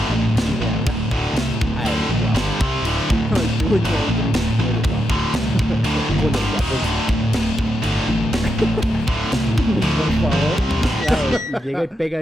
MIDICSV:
0, 0, Header, 1, 4, 480
1, 0, Start_track
1, 0, Tempo, 498339
1, 830, Time_signature, 4, 2, 24, 8
1, 11606, End_track
2, 0, Start_track
2, 0, Title_t, "Distorted electric guitar"
2, 0, Program_c, 0, 30
2, 0, Note_on_c, 0, 38, 102
2, 0, Note_on_c, 0, 45, 93
2, 0, Note_on_c, 0, 50, 97
2, 101, Note_off_c, 0, 38, 0
2, 102, Note_off_c, 0, 45, 0
2, 103, Note_off_c, 0, 50, 0
2, 121, Note_on_c, 0, 38, 81
2, 125, Note_on_c, 0, 45, 83
2, 332, Note_off_c, 0, 38, 0
2, 334, Note_off_c, 0, 45, 0
2, 365, Note_on_c, 0, 38, 77
2, 368, Note_on_c, 0, 45, 102
2, 574, Note_off_c, 0, 38, 0
2, 575, Note_off_c, 0, 45, 0
2, 591, Note_on_c, 0, 38, 72
2, 599, Note_on_c, 0, 45, 75
2, 806, Note_off_c, 0, 38, 0
2, 810, Note_off_c, 0, 45, 0
2, 835, Note_on_c, 0, 38, 66
2, 839, Note_on_c, 0, 45, 77
2, 1048, Note_off_c, 0, 38, 0
2, 1050, Note_off_c, 0, 45, 0
2, 1073, Note_on_c, 0, 45, 100
2, 1075, Note_on_c, 0, 38, 87
2, 1080, Note_on_c, 0, 50, 94
2, 1296, Note_off_c, 0, 45, 0
2, 1297, Note_off_c, 0, 38, 0
2, 1300, Note_off_c, 0, 50, 0
2, 1320, Note_on_c, 0, 38, 87
2, 1320, Note_on_c, 0, 45, 95
2, 1530, Note_off_c, 0, 38, 0
2, 1530, Note_off_c, 0, 45, 0
2, 1553, Note_on_c, 0, 38, 79
2, 1555, Note_on_c, 0, 45, 75
2, 1766, Note_off_c, 0, 38, 0
2, 1767, Note_off_c, 0, 45, 0
2, 1788, Note_on_c, 0, 38, 85
2, 1790, Note_on_c, 0, 45, 104
2, 1798, Note_on_c, 0, 50, 94
2, 2012, Note_off_c, 0, 38, 0
2, 2013, Note_off_c, 0, 45, 0
2, 2018, Note_off_c, 0, 50, 0
2, 2025, Note_on_c, 0, 38, 77
2, 2035, Note_on_c, 0, 45, 71
2, 2241, Note_off_c, 0, 38, 0
2, 2246, Note_off_c, 0, 45, 0
2, 2258, Note_on_c, 0, 43, 102
2, 2266, Note_on_c, 0, 50, 104
2, 2269, Note_on_c, 0, 55, 110
2, 2487, Note_off_c, 0, 43, 0
2, 2491, Note_off_c, 0, 50, 0
2, 2492, Note_off_c, 0, 55, 0
2, 2508, Note_on_c, 0, 48, 91
2, 2511, Note_on_c, 0, 55, 92
2, 2513, Note_on_c, 0, 60, 104
2, 2731, Note_off_c, 0, 48, 0
2, 2733, Note_off_c, 0, 55, 0
2, 2734, Note_off_c, 0, 60, 0
2, 2751, Note_on_c, 0, 38, 84
2, 2755, Note_on_c, 0, 50, 89
2, 2757, Note_on_c, 0, 45, 81
2, 2973, Note_off_c, 0, 38, 0
2, 2974, Note_off_c, 0, 50, 0
2, 2975, Note_off_c, 0, 45, 0
2, 2987, Note_on_c, 0, 38, 74
2, 2994, Note_on_c, 0, 45, 77
2, 3201, Note_off_c, 0, 38, 0
2, 3204, Note_off_c, 0, 45, 0
2, 3230, Note_on_c, 0, 38, 82
2, 3231, Note_on_c, 0, 45, 84
2, 3442, Note_off_c, 0, 38, 0
2, 3442, Note_off_c, 0, 45, 0
2, 3465, Note_on_c, 0, 38, 76
2, 3469, Note_on_c, 0, 45, 84
2, 3679, Note_off_c, 0, 38, 0
2, 3681, Note_off_c, 0, 45, 0
2, 3703, Note_on_c, 0, 38, 87
2, 3706, Note_on_c, 0, 50, 92
2, 3707, Note_on_c, 0, 45, 101
2, 3927, Note_off_c, 0, 38, 0
2, 3929, Note_off_c, 0, 45, 0
2, 3929, Note_off_c, 0, 50, 0
2, 3941, Note_on_c, 0, 38, 73
2, 3945, Note_on_c, 0, 45, 80
2, 4156, Note_off_c, 0, 38, 0
2, 4159, Note_off_c, 0, 45, 0
2, 4182, Note_on_c, 0, 38, 84
2, 4184, Note_on_c, 0, 45, 92
2, 4397, Note_off_c, 0, 38, 0
2, 4398, Note_off_c, 0, 45, 0
2, 4426, Note_on_c, 0, 38, 78
2, 4427, Note_on_c, 0, 45, 80
2, 4638, Note_off_c, 0, 38, 0
2, 4639, Note_off_c, 0, 45, 0
2, 4661, Note_on_c, 0, 38, 74
2, 4663, Note_on_c, 0, 45, 76
2, 4876, Note_off_c, 0, 38, 0
2, 4877, Note_off_c, 0, 45, 0
2, 4908, Note_on_c, 0, 38, 91
2, 4913, Note_on_c, 0, 45, 100
2, 4916, Note_on_c, 0, 50, 103
2, 5129, Note_off_c, 0, 38, 0
2, 5131, Note_off_c, 0, 45, 0
2, 5133, Note_off_c, 0, 50, 0
2, 5159, Note_on_c, 0, 38, 82
2, 5168, Note_on_c, 0, 45, 90
2, 5364, Note_off_c, 0, 38, 0
2, 5369, Note_off_c, 0, 45, 0
2, 5390, Note_on_c, 0, 38, 83
2, 5400, Note_on_c, 0, 45, 91
2, 5600, Note_off_c, 0, 38, 0
2, 5605, Note_off_c, 0, 45, 0
2, 5630, Note_on_c, 0, 38, 96
2, 5637, Note_on_c, 0, 45, 106
2, 5644, Note_on_c, 0, 50, 102
2, 5849, Note_off_c, 0, 38, 0
2, 5853, Note_off_c, 0, 45, 0
2, 5856, Note_off_c, 0, 50, 0
2, 5870, Note_on_c, 0, 45, 81
2, 5872, Note_on_c, 0, 38, 76
2, 6079, Note_off_c, 0, 45, 0
2, 6080, Note_off_c, 0, 38, 0
2, 6106, Note_on_c, 0, 43, 93
2, 6110, Note_on_c, 0, 50, 102
2, 6117, Note_on_c, 0, 55, 111
2, 6327, Note_off_c, 0, 43, 0
2, 6329, Note_off_c, 0, 50, 0
2, 6333, Note_off_c, 0, 55, 0
2, 6354, Note_on_c, 0, 39, 94
2, 6355, Note_on_c, 0, 46, 97
2, 6363, Note_on_c, 0, 51, 101
2, 6571, Note_off_c, 0, 39, 0
2, 6572, Note_off_c, 0, 46, 0
2, 6575, Note_off_c, 0, 51, 0
2, 6591, Note_on_c, 0, 38, 95
2, 6597, Note_on_c, 0, 50, 100
2, 6599, Note_on_c, 0, 45, 92
2, 6810, Note_off_c, 0, 38, 0
2, 6813, Note_off_c, 0, 50, 0
2, 6814, Note_off_c, 0, 45, 0
2, 6832, Note_on_c, 0, 38, 75
2, 6835, Note_on_c, 0, 45, 88
2, 7041, Note_off_c, 0, 38, 0
2, 7042, Note_off_c, 0, 45, 0
2, 7072, Note_on_c, 0, 38, 89
2, 7080, Note_on_c, 0, 45, 92
2, 7281, Note_off_c, 0, 38, 0
2, 7285, Note_off_c, 0, 45, 0
2, 7307, Note_on_c, 0, 38, 84
2, 7312, Note_on_c, 0, 45, 86
2, 7518, Note_off_c, 0, 38, 0
2, 7521, Note_off_c, 0, 45, 0
2, 7537, Note_on_c, 0, 38, 96
2, 7537, Note_on_c, 0, 50, 100
2, 7541, Note_on_c, 0, 45, 98
2, 7763, Note_off_c, 0, 38, 0
2, 7763, Note_off_c, 0, 50, 0
2, 7766, Note_off_c, 0, 45, 0
2, 7777, Note_on_c, 0, 38, 85
2, 7780, Note_on_c, 0, 45, 79
2, 7994, Note_off_c, 0, 38, 0
2, 7995, Note_off_c, 0, 45, 0
2, 8026, Note_on_c, 0, 38, 84
2, 8033, Note_on_c, 0, 45, 93
2, 8239, Note_off_c, 0, 38, 0
2, 8242, Note_off_c, 0, 45, 0
2, 8271, Note_on_c, 0, 38, 67
2, 8274, Note_on_c, 0, 45, 90
2, 8482, Note_off_c, 0, 38, 0
2, 8483, Note_off_c, 0, 45, 0
2, 8501, Note_on_c, 0, 38, 75
2, 8510, Note_on_c, 0, 45, 78
2, 8717, Note_off_c, 0, 38, 0
2, 8721, Note_off_c, 0, 45, 0
2, 8740, Note_on_c, 0, 38, 95
2, 8748, Note_on_c, 0, 45, 100
2, 8749, Note_on_c, 0, 50, 99
2, 8960, Note_off_c, 0, 38, 0
2, 8971, Note_off_c, 0, 45, 0
2, 8971, Note_off_c, 0, 50, 0
2, 8972, Note_on_c, 0, 38, 88
2, 8981, Note_on_c, 0, 45, 99
2, 9193, Note_off_c, 0, 38, 0
2, 9198, Note_off_c, 0, 45, 0
2, 9221, Note_on_c, 0, 38, 85
2, 9228, Note_on_c, 0, 45, 85
2, 9439, Note_off_c, 0, 38, 0
2, 9442, Note_off_c, 0, 45, 0
2, 9456, Note_on_c, 0, 38, 97
2, 9462, Note_on_c, 0, 45, 103
2, 9464, Note_on_c, 0, 50, 97
2, 9682, Note_off_c, 0, 38, 0
2, 9684, Note_off_c, 0, 45, 0
2, 9690, Note_off_c, 0, 50, 0
2, 9694, Note_on_c, 0, 38, 62
2, 9696, Note_on_c, 0, 45, 88
2, 9916, Note_off_c, 0, 38, 0
2, 9917, Note_off_c, 0, 45, 0
2, 9936, Note_on_c, 0, 43, 102
2, 9947, Note_on_c, 0, 50, 105
2, 9949, Note_on_c, 0, 55, 103
2, 10167, Note_off_c, 0, 43, 0
2, 10173, Note_off_c, 0, 50, 0
2, 10174, Note_off_c, 0, 55, 0
2, 10183, Note_on_c, 0, 48, 86
2, 10186, Note_on_c, 0, 55, 83
2, 10193, Note_on_c, 0, 60, 90
2, 10412, Note_off_c, 0, 48, 0
2, 10413, Note_off_c, 0, 55, 0
2, 10416, Note_off_c, 0, 60, 0
2, 10423, Note_on_c, 0, 38, 81
2, 10430, Note_on_c, 0, 45, 101
2, 10435, Note_on_c, 0, 50, 89
2, 10570, Note_off_c, 0, 38, 0
2, 10574, Note_off_c, 0, 45, 0
2, 10576, Note_off_c, 0, 50, 0
2, 10673, Note_on_c, 0, 38, 91
2, 10676, Note_on_c, 0, 45, 105
2, 10682, Note_on_c, 0, 50, 105
2, 10864, Note_off_c, 0, 38, 0
2, 10866, Note_off_c, 0, 45, 0
2, 10868, Note_off_c, 0, 50, 0
2, 11606, End_track
3, 0, Start_track
3, 0, Title_t, "Picked electric bass"
3, 0, Program_c, 1, 34
3, 90, Note_on_c, 1, 33, 96
3, 248, Note_off_c, 1, 33, 0
3, 334, Note_on_c, 1, 26, 90
3, 490, Note_off_c, 1, 26, 0
3, 579, Note_on_c, 1, 33, 92
3, 733, Note_off_c, 1, 33, 0
3, 828, Note_on_c, 1, 26, 103
3, 979, Note_off_c, 1, 26, 0
3, 1063, Note_on_c, 1, 26, 89
3, 1215, Note_off_c, 1, 26, 0
3, 1281, Note_on_c, 1, 36, 84
3, 1440, Note_off_c, 1, 36, 0
3, 1552, Note_on_c, 1, 26, 95
3, 1701, Note_off_c, 1, 26, 0
3, 1771, Note_on_c, 1, 38, 95
3, 1927, Note_off_c, 1, 38, 0
3, 2011, Note_on_c, 1, 33, 86
3, 2166, Note_off_c, 1, 33, 0
3, 2250, Note_on_c, 1, 31, 96
3, 2405, Note_off_c, 1, 31, 0
3, 2500, Note_on_c, 1, 36, 94
3, 2652, Note_off_c, 1, 36, 0
3, 2718, Note_on_c, 1, 26, 93
3, 2876, Note_off_c, 1, 26, 0
3, 2978, Note_on_c, 1, 38, 80
3, 3130, Note_off_c, 1, 38, 0
3, 3199, Note_on_c, 1, 26, 94
3, 3357, Note_off_c, 1, 26, 0
3, 3468, Note_on_c, 1, 26, 88
3, 3617, Note_off_c, 1, 26, 0
3, 3689, Note_on_c, 1, 31, 85
3, 3843, Note_off_c, 1, 31, 0
3, 3933, Note_on_c, 1, 33, 89
3, 4086, Note_off_c, 1, 33, 0
3, 4173, Note_on_c, 1, 26, 101
3, 4326, Note_off_c, 1, 26, 0
3, 4417, Note_on_c, 1, 33, 94
3, 4568, Note_off_c, 1, 33, 0
3, 4662, Note_on_c, 1, 26, 100
3, 4812, Note_off_c, 1, 26, 0
3, 4898, Note_on_c, 1, 26, 88
3, 5049, Note_off_c, 1, 26, 0
3, 5136, Note_on_c, 1, 36, 96
3, 5288, Note_off_c, 1, 36, 0
3, 5376, Note_on_c, 1, 26, 95
3, 5528, Note_off_c, 1, 26, 0
3, 5615, Note_on_c, 1, 38, 88
3, 5766, Note_off_c, 1, 38, 0
3, 5863, Note_on_c, 1, 30, 87
3, 6012, Note_off_c, 1, 30, 0
3, 6089, Note_on_c, 1, 31, 95
3, 6242, Note_off_c, 1, 31, 0
3, 6338, Note_on_c, 1, 27, 96
3, 6488, Note_off_c, 1, 27, 0
3, 6569, Note_on_c, 1, 26, 100
3, 6722, Note_off_c, 1, 26, 0
3, 6818, Note_on_c, 1, 38, 88
3, 6968, Note_off_c, 1, 38, 0
3, 7062, Note_on_c, 1, 26, 89
3, 7211, Note_off_c, 1, 26, 0
3, 7298, Note_on_c, 1, 26, 87
3, 7449, Note_off_c, 1, 26, 0
3, 7543, Note_on_c, 1, 31, 89
3, 7692, Note_off_c, 1, 31, 0
3, 7781, Note_on_c, 1, 33, 95
3, 7931, Note_off_c, 1, 33, 0
3, 8013, Note_on_c, 1, 26, 94
3, 8166, Note_off_c, 1, 26, 0
3, 8258, Note_on_c, 1, 33, 90
3, 8410, Note_off_c, 1, 33, 0
3, 8495, Note_on_c, 1, 26, 99
3, 8648, Note_off_c, 1, 26, 0
3, 8741, Note_on_c, 1, 26, 83
3, 8892, Note_off_c, 1, 26, 0
3, 8976, Note_on_c, 1, 36, 89
3, 9129, Note_off_c, 1, 36, 0
3, 9224, Note_on_c, 1, 26, 87
3, 9375, Note_off_c, 1, 26, 0
3, 9464, Note_on_c, 1, 38, 98
3, 9615, Note_off_c, 1, 38, 0
3, 9701, Note_on_c, 1, 26, 89
3, 9938, Note_off_c, 1, 26, 0
3, 9938, Note_on_c, 1, 31, 91
3, 10092, Note_off_c, 1, 31, 0
3, 10191, Note_on_c, 1, 36, 87
3, 10341, Note_off_c, 1, 36, 0
3, 10427, Note_on_c, 1, 26, 99
3, 10562, Note_off_c, 1, 26, 0
3, 10671, Note_on_c, 1, 26, 91
3, 10894, Note_off_c, 1, 26, 0
3, 11606, End_track
4, 0, Start_track
4, 0, Title_t, "Drums"
4, 357, Note_on_c, 9, 49, 57
4, 367, Note_on_c, 9, 38, 119
4, 453, Note_off_c, 9, 49, 0
4, 463, Note_off_c, 9, 38, 0
4, 833, Note_on_c, 9, 49, 62
4, 834, Note_on_c, 9, 36, 115
4, 929, Note_off_c, 9, 49, 0
4, 930, Note_off_c, 9, 36, 0
4, 1073, Note_on_c, 9, 36, 82
4, 1169, Note_off_c, 9, 36, 0
4, 1314, Note_on_c, 9, 49, 64
4, 1324, Note_on_c, 9, 38, 121
4, 1410, Note_off_c, 9, 49, 0
4, 1420, Note_off_c, 9, 38, 0
4, 1555, Note_on_c, 9, 36, 78
4, 1651, Note_off_c, 9, 36, 0
4, 1791, Note_on_c, 9, 49, 65
4, 1888, Note_off_c, 9, 49, 0
4, 2271, Note_on_c, 9, 49, 61
4, 2282, Note_on_c, 9, 38, 110
4, 2367, Note_off_c, 9, 49, 0
4, 2378, Note_off_c, 9, 38, 0
4, 2511, Note_on_c, 9, 36, 104
4, 2607, Note_off_c, 9, 36, 0
4, 2745, Note_on_c, 9, 49, 67
4, 2841, Note_off_c, 9, 49, 0
4, 2987, Note_on_c, 9, 36, 77
4, 3084, Note_off_c, 9, 36, 0
4, 3228, Note_on_c, 9, 49, 73
4, 3238, Note_on_c, 9, 38, 119
4, 3324, Note_off_c, 9, 49, 0
4, 3335, Note_off_c, 9, 38, 0
4, 3468, Note_on_c, 9, 36, 89
4, 3564, Note_off_c, 9, 36, 0
4, 3708, Note_on_c, 9, 49, 62
4, 3804, Note_off_c, 9, 49, 0
4, 4179, Note_on_c, 9, 49, 67
4, 4189, Note_on_c, 9, 38, 108
4, 4275, Note_off_c, 9, 49, 0
4, 4286, Note_off_c, 9, 38, 0
4, 4662, Note_on_c, 9, 49, 58
4, 4668, Note_on_c, 9, 36, 110
4, 4758, Note_off_c, 9, 49, 0
4, 4765, Note_off_c, 9, 36, 0
4, 4908, Note_on_c, 9, 36, 92
4, 5005, Note_off_c, 9, 36, 0
4, 5141, Note_on_c, 9, 49, 61
4, 5152, Note_on_c, 9, 38, 124
4, 5238, Note_off_c, 9, 49, 0
4, 5248, Note_off_c, 9, 38, 0
4, 5387, Note_on_c, 9, 36, 84
4, 5483, Note_off_c, 9, 36, 0
4, 5627, Note_on_c, 9, 49, 62
4, 5723, Note_off_c, 9, 49, 0
4, 6102, Note_on_c, 9, 49, 64
4, 6112, Note_on_c, 9, 38, 103
4, 6198, Note_off_c, 9, 49, 0
4, 6209, Note_off_c, 9, 38, 0
4, 6347, Note_on_c, 9, 36, 100
4, 6350, Note_on_c, 9, 49, 98
4, 6444, Note_off_c, 9, 36, 0
4, 6446, Note_off_c, 9, 49, 0
4, 6588, Note_on_c, 9, 49, 64
4, 6684, Note_off_c, 9, 49, 0
4, 6828, Note_on_c, 9, 36, 83
4, 6925, Note_off_c, 9, 36, 0
4, 7062, Note_on_c, 9, 49, 75
4, 7073, Note_on_c, 9, 38, 119
4, 7159, Note_off_c, 9, 49, 0
4, 7169, Note_off_c, 9, 38, 0
4, 7306, Note_on_c, 9, 36, 85
4, 7402, Note_off_c, 9, 36, 0
4, 7546, Note_on_c, 9, 49, 68
4, 7642, Note_off_c, 9, 49, 0
4, 8023, Note_on_c, 9, 49, 65
4, 8033, Note_on_c, 9, 38, 111
4, 8119, Note_off_c, 9, 49, 0
4, 8130, Note_off_c, 9, 38, 0
4, 8499, Note_on_c, 9, 49, 61
4, 8503, Note_on_c, 9, 36, 117
4, 8595, Note_off_c, 9, 49, 0
4, 8599, Note_off_c, 9, 36, 0
4, 8743, Note_on_c, 9, 36, 84
4, 8840, Note_off_c, 9, 36, 0
4, 8976, Note_on_c, 9, 49, 64
4, 8986, Note_on_c, 9, 38, 126
4, 9072, Note_off_c, 9, 49, 0
4, 9083, Note_off_c, 9, 38, 0
4, 9224, Note_on_c, 9, 36, 88
4, 9320, Note_off_c, 9, 36, 0
4, 9460, Note_on_c, 9, 49, 55
4, 9556, Note_off_c, 9, 49, 0
4, 9951, Note_on_c, 9, 48, 58
4, 10047, Note_off_c, 9, 48, 0
4, 10192, Note_on_c, 9, 36, 95
4, 10288, Note_off_c, 9, 36, 0
4, 10314, Note_on_c, 9, 43, 95
4, 10410, Note_off_c, 9, 43, 0
4, 10434, Note_on_c, 9, 36, 105
4, 10446, Note_on_c, 9, 38, 79
4, 10530, Note_off_c, 9, 36, 0
4, 10542, Note_off_c, 9, 38, 0
4, 10675, Note_on_c, 9, 57, 94
4, 10676, Note_on_c, 9, 36, 100
4, 10772, Note_off_c, 9, 36, 0
4, 10772, Note_off_c, 9, 57, 0
4, 11606, End_track
0, 0, End_of_file